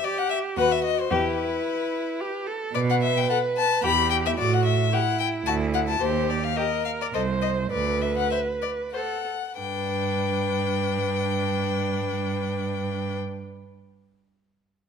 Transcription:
0.03 viola G4, violin D5
0.18 violin F#5
0.30 violin E5
0.57 cello D#2, viola F#4, violin B4 F#5
0.71 violin E5
0.84 violin D#5
1.00 violin C5
1.11 cello E2, viola E4, violin G4 B4
2.20 viola G4
2.47 viola A4
2.74 cello B2, viola B4, violin D5
2.90 violin F#5
3.02 violin E5
3.17 violin G5
3.29 violin A4 F#5
3.57 violin A5
3.83 cello E2, viola G4, violin G4 B5
4.10 violin G5
4.26 violin E5
4.37 cello A2, viola F#4, violin D5
4.53 violin F#5
4.65 violin E5
4.92 viola E4, violin G4 F#5
5.19 violin G5
5.46 cello D2, violin F#4 A5
5.74 violin F#5
5.88 violin A5
6.00 cello D#2, viola G4, violin C5
6.29 violin D5
6.44 violin F5
6.56 violin G4 D#5, viola A#4
6.85 violin F5
7.01 violin D5
7.13 cello C2, violin A4 D#5, viola C5
7.42 violin D#5
7.71 cello D2, viola B4, violin D5
8.01 violin E5
8.17 violin F#5
8.31 violin C5 E5
8.62 violin D5
8.94 viola A4, violin C5 F#5
9.59 cello G2, viola D4, violin B4 G5

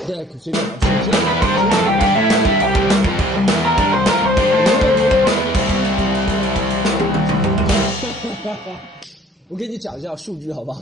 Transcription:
0.53 snare
0.82 picked electric bass C2, overdriven electric guitar C3 G3 C4, kick, crash
0.96 picked electric bass C2, overdriven electric guitar C3 G3
1.11 picked electric bass E2, overdriven electric guitar E3 B3, snare, crash
1.16 overdriven electric guitar E4
1.27 lead electric guitar B4 B5
1.41 picked electric bass G2, overdriven electric guitar G3 D4 G4, lead electric guitar C5 C6, kick, crash
1.56 picked electric bass C2, overdriven electric guitar C3 G3, lead electric guitar A#4 A#5
1.70 picked electric bass F2, overdriven electric guitar F3 C4 F4, lead electric guitar A4 A5, snare, crash
1.86 picked electric bass C2, overdriven electric guitar C3 G3, lead electric guitar G4 G5
1.99 picked electric bass G2, overdriven electric guitar G3 D4 G4, lead electric guitar G4 F5 G5, kick, crash
2.14 picked electric bass A2, overdriven electric guitar A3 E4 A4, lead electric guitar E4 E5
2.30 snare, crash
2.44 picked electric bass G2, overdriven electric guitar G3 D4 G4, lead electric guitar E4 E5, kick
2.58 picked electric bass C2, overdriven electric guitar C3 G3, lead electric guitar G5, crash
2.64 lead electric guitar G4
2.73 picked electric bass C2, overdriven electric guitar C3 G3 C4, kick
2.88 picked electric bass C2, overdriven electric guitar C3 G3, snare, crash
3.03 picked electric bass F2, overdriven electric guitar F3 C4 F4, kick
3.19 picked electric bass C2, overdriven electric guitar C3 G3 C4, kick, crash
3.35 picked electric bass C2, overdriven electric guitar C3 G3
3.48 picked electric bass E2, overdriven electric guitar E3 B3 E4, snare, crash
3.65 lead electric guitar A#4 A#5
3.77 picked electric bass G2, overdriven electric guitar G3 D4 G4, kick, crash
3.93 picked electric bass C2, overdriven electric guitar C3 G3, lead electric guitar C5 C6
4.06 picked electric bass F2, overdriven electric guitar F3 C4 F4, lead electric guitar A#4 A#5, snare, crash
4.21 picked electric bass C2, overdriven electric guitar C3 G3, lead electric guitar C5 C6
4.37 picked electric bass G2, overdriven electric guitar G3 D4 G4, kick, crash
4.52 picked electric bass A2, overdriven electric guitar A3 E4 A4
4.66 snare, crash
4.81 picked electric bass D2, overdriven electric guitar D3 A3 D4, kick
4.97 crash
5.11 picked electric bass C2, overdriven electric guitar C3 G3 C4, kick
5.25 picked electric bass E2, overdriven electric guitar E3 B3 E4, snare, crash
5.54 picked electric bass C2, overdriven electric guitar C3 G3 C4, kick, crash
5.58 overdriven electric guitar E4
5.69 kick, crash
5.85 crash
5.98 kick, crash
6.15 crash
6.28 kick, crash
6.43 crash
6.56 kick, crash
6.70 crash
6.85 snare
7.00 high tom
7.14 high tom
7.29 mid tom
7.44 mid tom
7.58 floor tom
7.69 picked electric bass C2, overdriven electric guitar C3 G3 C4 E4, kick, snare, crash

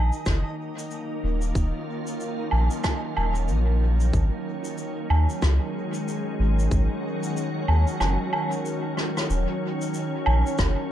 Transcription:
Already playing: sub bass A#1, ambient pad D#3 F#3 A#3, synth texture D#4 D#5
0.12 cabasa
0.26 sub bass F#1, kick, cross-stick, cabasa
0.54 ambient pad C#4
0.78 cabasa
0.87 ambient pad F4, cabasa
1.23 sub bass D#1
1.41 cabasa
1.55 sub bass D#1, kick, cabasa
2.07 cabasa
2.20 cabasa
2.51 sub bass A#1, low woodblock
2.70 cabasa
2.84 kick, cross-stick, cabasa, low woodblock
3.17 sub bass D#1, low woodblock
3.35 cabasa
3.48 sub bass A#1, cabasa
4.00 cabasa
4.13 sub bass G#1, kick, cabasa
4.64 cabasa
4.78 cabasa
4.98 ambient pad G#3
5.10 sub bass D#2, low woodblock
5.29 cabasa
5.42 sub bass C#2, kick, cross-stick, cabasa
5.94 cabasa
6.08 cabasa
6.39 sub bass G#1
6.47 ambient pad F#4
6.59 cabasa
6.71 sub bass G#1, kick, cabasa
7.23 cabasa
7.37 cabasa
7.68 sub bass D#2, low woodblock
7.87 cabasa
8.00 sub bass F#1, cross-stick, cabasa, low woodblock
8.33 low woodblock
8.52 cabasa
8.65 cabasa
8.97 cross-stick
9.17 cross-stick, cabasa
9.30 sub bass D#1, cabasa
9.81 cabasa
9.94 cabasa
10.26 sub bass A#1, low woodblock
10.32 ambient pad A#3
10.46 cabasa
10.58 sub bass F#1, kick, cross-stick, cabasa

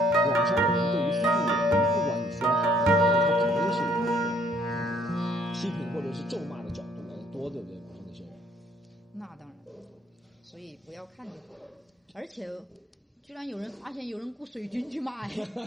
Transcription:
Already playing: tanpura F3 A#3, santur D5 F5 G5
0.10 tanpura A#2, tabla na
0.14 santur D#5
0.35 santur D5, tabla na
0.57 santur A#4, tabla na, tabla ge
0.67 tanpura F3
1.22 tanpura A#3, santur D#5
1.27 tabla na
1.47 santur D5, tabla na
1.71 santur A#4, tabla na, tabla ge
1.77 tanpura A#3
2.32 tanpura A#2
2.41 santur D#5, tabla na
2.63 santur D5, tabla na
2.86 tanpura F3, santur A#4, tabla na, tabla ge
2.93 santur A#4
3.00 santur A#4
3.08 santur A#4
3.14 santur A#4
3.20 santur A#4
3.27 santur A#4
3.35 santur A#4
3.41 tanpura A#3, santur A#4
3.49 santur A#4
3.56 santur A#4
3.63 santur A#4
3.68 santur A#4
3.74 santur A#4
3.80 santur A#4
3.88 santur A#4
3.95 tanpura A#3, santur A#4
4.02 santur A#4
4.07 santur A#4
4.52 tanpura A#2
5.08 tanpura F3

